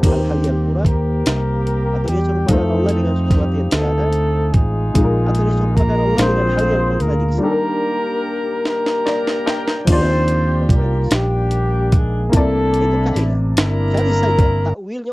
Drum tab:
CC |x-----------|------------|------------|------------|
HH |x-x-x-x-x-x-|x-x-x-x-x-x-|x-x-x-x-x-x-|------------|
SD |------o-----|----o-o-----|------o-----|------oooooo|
BD |o---o-------|o---o-----o-|o---o-------|------------|

CC |x-----------|------------|
HH |x-x-x-x-x-x-|x-x-x-x-x-x-|
SD |------o-----|----o-o-----|
BD |o---o-----o-|o---------o-|